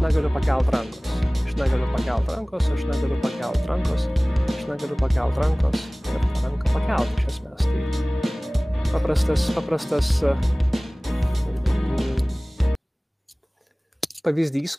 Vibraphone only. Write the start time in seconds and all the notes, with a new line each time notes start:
2.61 A#4
2.92 A#4
3.22 C5
3.42 D5
3.55 D#5
3.85 C5
4.36 C5
7.60 A#4
7.92 A#4
8.23 C5
8.42 D5
8.54 D#5
8.86 C5
9.36 C5
12.61 A#4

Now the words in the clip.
negaliu pakelt rankos, aš negaliu pakelt rankos, aš negaliu pakelt rankos, aš negaliu pakelt rankos ir tą ranką pakelt iš esmės. Tai mm, paprastas, paprastas pavyzdys,